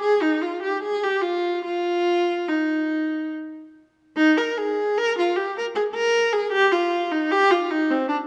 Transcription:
0.01 0.21 G#4 medium
0.22 0.42 D#4 medium
0.42 0.63 F4 medium
0.62 0.82 G4 medium
0.83 1.03 G#4 medium
1.03 1.23 G4 medium
1.22 1.63 F4 medium
1.65 2.47 F4 loud
2.49 3.32 D#4 medium
4.17 4.37 D#4 loud
4.37 4.57 A#4 medium
4.58 4.97 G#4 medium
4.98 5.17 A#4 loud
5.19 5.37 F4 medium
5.36 5.56 G4 medium
5.58 5.65 A#4 medium
5.75 5.83 G#4 medium
5.94 6.32 A#4 loud
6.33 6.52 G#4 medium
6.52 6.71 G4 loud
6.72 7.10 F4 medium
7.12 7.30 D#4 medium
7.31 7.50 G4 loud
7.51 7.70 F4 medium
7.71 7.89 D#4 medium
7.91 8.08 C4 medium
8.09 8.16 D4 medium

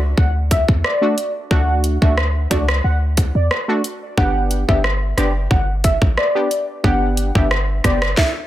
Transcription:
0.00 0.14 C#2 loud
0.18 0.65 D2 loud
0.18 0.30 F#5 medium
0.18 kick medium
0.51 0.63 E5 medium
0.51 kick medium
0.51 closed hi-hat medium
0.68 0.83 E2 medium
0.68 kick medium
0.84 1.32 D5 medium
0.84 cross-stick medium
1.01 1.15 A3 medium
1.01 1.15 D4 medium
1.01 1.15 F#4 medium
1.18 closed hi-hat medium
1.51 1.98 D2 loud
1.51 1.98 A3 medium
1.51 1.98 D4 medium
1.51 1.98 F#4 loud
1.51 1.75 F#5 medium
1.51 kick loud
1.84 closed hi-hat medium
2.01 2.47 D2 loud
2.01 2.15 A3 medium
2.01 2.15 D4 medium
2.01 2.16 F#4 medium
2.01 2.13 E5 medium
2.01 kick medium
2.18 cross-stick medium
2.50 2.81 C#2 loud
2.50 2.66 A3 medium
2.50 2.66 D4 medium
2.50 2.66 F#4 medium
2.50 2.63 D5 medium
2.50 kick medium
2.50 closed hi-hat medium
2.69 cross-stick loud
2.84 3.31 D2 medium
2.84 2.97 F#5 medium
3.17 kick medium
3.17 closed hi-hat medium
3.35 3.49 E2 medium
3.35 3.46 D5 medium
3.51 cross-stick medium
3.68 3.82 A3 medium
3.68 3.82 D4 medium
3.68 3.82 F#4 medium
3.84 closed hi-hat medium
4.17 4.65 G1 loud
4.17 4.64 B3 medium
4.17 4.64 D4 medium
4.17 4.65 G4 loud
4.17 4.41 F#5 loud
4.17 kick loud
4.51 closed hi-hat medium
4.68 5.14 G1 medium
4.68 4.82 B3 medium
4.68 4.82 D4 medium
4.68 4.82 G4 medium
4.68 4.80 E5 medium
4.68 kick medium
4.84 cross-stick medium
5.17 5.48 F#1 medium
5.17 5.33 B3 medium
5.17 5.33 D4 medium
5.17 5.33 G4 medium
5.17 5.30 D5 medium
5.17 cross-stick medium
5.17 closed hi-hat medium
5.51 5.98 G1 loud
5.51 5.63 F#5 medium
5.51 kick medium
5.84 5.96 E5 medium
5.84 kick medium
5.84 closed hi-hat medium
6.02 6.16 A1 medium
6.02 kick medium
6.18 6.66 D5 medium
6.18 cross-stick medium
6.35 6.49 B3 medium
6.35 6.49 D4 medium
6.35 6.49 G4 medium
6.51 closed hi-hat medium
6.84 7.31 G1 loud
6.84 7.31 B3 medium
6.84 7.31 D4 medium
6.84 7.31 G4 loud
6.84 7.08 F#5 medium
6.84 kick loud
7.17 closed hi-hat medium
7.35 7.80 G1 loud
7.35 7.49 B3 medium
7.35 7.49 D4 medium
7.35 7.49 G4 medium
7.35 7.47 E5 medium
7.35 kick medium
7.51 cross-stick medium
7.84 8.14 F#1 medium
7.84 7.99 B3 medium
7.84 7.99 D4 medium
7.84 8.00 G4 medium
7.84 7.97 D5 medium
7.84 kick medium
7.84 cross-stick medium
7.84 closed hi-hat medium
8.02 cross-stick loud
8.17 8.30 E5 medium
8.17 kick loud
8.17 snare medium

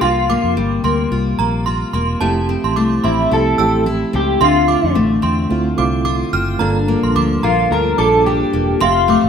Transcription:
0.00 0.35 C2 medium
0.00 2.21 C3 medium
0.00 0.57 F3 medium
0.00 0.29 A#3 medium
0.00 0.53 F4 loud
0.00 1.11 F4 medium
0.00 0.29 C6 loud
0.29 0.83 A#3 medium
0.29 0.55 D6 medium
0.44 0.54 F2 medium
0.56 0.78 G1 medium
0.56 2.28 G3 medium
0.84 1.06 D2 loud
0.84 1.38 A#3 medium
0.84 1.10 C6 medium
1.11 1.33 C2 medium
1.11 1.67 F4 medium
1.39 1.83 A#1 loud
1.39 1.93 A#3 medium
1.39 1.65 A#5 medium
1.66 2.21 F4 medium
1.66 1.80 C6 medium
1.93 2.15 E1 loud
1.93 2.27 A#3 medium
1.93 2.08 C6 medium
2.20 2.55 F1 loud
2.20 4.41 F3 medium
2.20 2.94 A3 loud
2.20 2.94 C4 medium
2.20 2.95 E4 medium
2.20 3.30 E4 medium
2.20 2.95 G4 loud
2.20 2.47 A5 loud
2.49 3.04 C4 medium
2.64 2.76 A1 medium
2.64 2.76 C6 medium
2.76 2.98 C2 medium
2.76 4.95 A3 medium
2.76 3.02 D6 medium
3.04 3.26 A1 loud
3.04 3.59 C4 medium
3.04 3.32 E4 medium
3.04 3.18 C6 medium
3.30 3.54 C2 loud
3.30 3.49 A3 medium
3.30 3.49 C4 medium
3.30 3.85 E4 medium
3.30 3.50 E4 medium
3.30 3.50 G4 medium
3.30 3.83 A4 loud
3.58 4.03 A1 medium
3.58 4.13 A3 medium
3.58 4.14 C4 medium
3.58 4.13 C4 medium
3.58 4.14 E4 medium
3.58 4.15 G4 medium
3.58 3.73 E6 medium
3.86 4.41 E4 medium
4.13 4.36 C#2 loud
4.13 4.68 C4 medium
4.13 4.43 G4 loud
4.40 4.75 D2 loud
4.40 7.91 D3 medium
4.40 5.14 A3 medium
4.40 5.14 C4 medium
4.40 5.50 F4 medium
4.40 5.15 F4 medium
4.40 5.15 E5 medium
4.40 4.67 C6 loud
4.44 4.94 F4 loud
4.68 5.21 C4 medium
4.68 4.94 D6 medium
4.83 4.97 F2 loud
4.95 5.18 A1 loud
4.95 6.67 A3 medium
5.22 5.45 E2 loud
5.22 5.77 C4 medium
5.22 5.49 C6 medium
5.50 5.73 D2 loud
5.50 5.69 A3 medium
5.50 5.69 C4 medium
5.50 5.69 E4 medium
5.50 6.05 F4 medium
5.50 5.70 F4 loud
5.77 6.22 C2 medium
5.77 6.33 A3 medium
5.77 6.33 C4 medium
5.77 6.32 C4 medium
5.77 6.34 E4 medium
5.77 6.34 F4 medium
5.77 6.04 D6 medium
6.05 6.61 F4 medium
6.05 6.20 D6 medium
6.33 6.55 F#1 loud
6.33 6.67 C4 medium
6.33 6.48 F6 medium
6.59 6.95 G1 loud
6.59 8.80 G2 medium
6.59 7.33 A#3 loud
6.59 7.34 D4 medium
6.59 7.71 D4 medium
6.59 7.34 F4 medium
6.59 7.35 A4 loud
6.59 6.86 A#5 loud
6.88 7.42 A#3 medium
7.03 7.13 A#1 medium
7.03 7.15 C6 medium
7.15 7.38 D2 loud
7.15 9.28 F3 medium
7.15 7.42 D6 medium
7.43 7.65 A#1 loud
7.43 7.97 A#3 medium
7.43 7.72 F4 loud
7.43 7.58 A#5 medium
7.70 7.93 D2 loud
7.70 7.89 A#3 medium
7.70 7.89 D4 medium
7.70 8.25 D4 medium
7.70 7.90 F4 medium
7.70 7.90 A4 medium
7.70 7.98 A#4 loud
7.97 8.43 A#1 loud
7.97 8.53 A#3 medium
7.97 8.52 A#3 medium
7.97 8.53 D4 medium
7.97 8.54 F4 medium
7.97 8.06 G#4 medium
7.97 8.26 A4 loud
7.97 8.13 D6 medium
8.06 8.57 A4 medium
8.26 8.81 D4 medium
8.26 8.82 G4 loud
8.53 8.76 E1 medium
8.53 8.87 A#3 medium
8.80 9.16 F1 loud
8.80 9.28 F2 loud
8.80 9.28 A3 medium
8.80 9.28 C4 medium
8.80 9.28 F4 medium
8.80 9.28 G4 medium
8.80 9.28 E5 medium
8.80 9.07 C6 loud
9.08 9.28 A3 medium
9.08 9.28 D6 medium
9.24 9.28 A1 loud

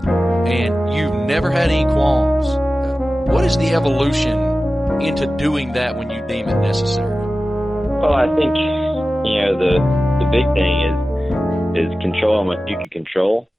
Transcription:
0.03 1.07 F2 medium
0.03 3.26 F3 soft
0.03 3.26 A#3 soft
0.03 3.26 D#4 soft
0.03 3.27 G#4 soft
0.07 0.65 A#3 medium
0.07 1.65 C5 medium
0.63 1.44 G#3 medium
1.12 1.37 G#2 soft
1.38 1.63 C3 medium
1.43 1.70 C#4 medium
1.63 3.21 C2 medium
1.63 3.25 G#3 soft
1.63 3.26 F4 soft
1.63 3.27 C5 soft
1.68 2.47 D#4 medium
2.45 2.99 C#4 medium
3.00 3.28 C4 medium
3.26 4.83 A#1 medium
3.26 4.88 F3 soft
3.26 4.88 A#3 soft
3.26 4.10 C#4 medium
3.26 4.88 D#4 soft
3.26 4.88 G#4 soft
3.26 4.88 C5 soft
4.08 4.62 D#4 medium
4.63 5.65 C#4 medium
4.87 6.45 D#2 medium
4.87 6.50 G3 soft
4.87 6.50 C#4 soft
4.87 6.46 D#4 soft
4.87 6.50 F4 soft
4.87 6.50 A#4 soft
5.69 6.07 F5 soft
5.90 6.24 D#5 soft
6.09 6.34 C#5 soft
6.29 6.49 C5 soft
6.46 7.80 G#1 medium
6.46 9.70 F3 soft
6.46 9.70 A#3 soft
6.46 9.71 D#4 soft
6.46 9.71 G#4 soft
6.51 9.72 C5 soft
6.55 7.10 A#3 medium
7.09 7.90 G#3 medium
7.84 8.08 A1 medium
7.88 8.12 C#4 medium
8.09 9.67 D#2 medium
8.16 8.96 D#4 medium
8.94 9.47 C4 medium
9.50 9.76 C4 medium
9.66 11.29 D3 soft
9.66 11.30 G3 soft
9.71 11.27 C2 medium
9.71 11.31 C4 soft
9.71 10.53 D4 medium
9.71 11.33 F4 soft
9.76 11.34 C5 soft
10.57 11.05 D4 medium
11.11 12.10 A3 medium
11.30 12.85 F2 medium
11.30 12.85 F3 soft
11.30 12.85 A3 soft
11.30 12.85 C#4 soft
11.30 12.85 D#4 soft
11.35 12.85 G#4 soft
12.11 12.49 A4 soft
12.32 12.66 B4 soft
12.52 12.76 C#5 soft
12.72 12.85 D#5 soft

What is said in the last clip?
And you've never had any qualms. Uh, what is the evolution into doing that when you deem it necessary? Well, I think, you know, the, the big thing is, is controlling what you can control.